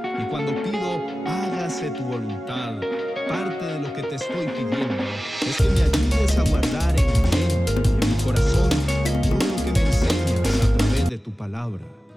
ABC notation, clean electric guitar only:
X:1
M:4/4
L:1/8
Q:1/4=173
K:Db
V:1 name="Clean electric guitar"
G2 =A2 _A2 z G- | G3 z4 z | B2 d G4 B | c6 z2 |
B2 z d e4 | d2 c2 B2 z2 | B2 z d e4 | d2 c2 B2 z2 |]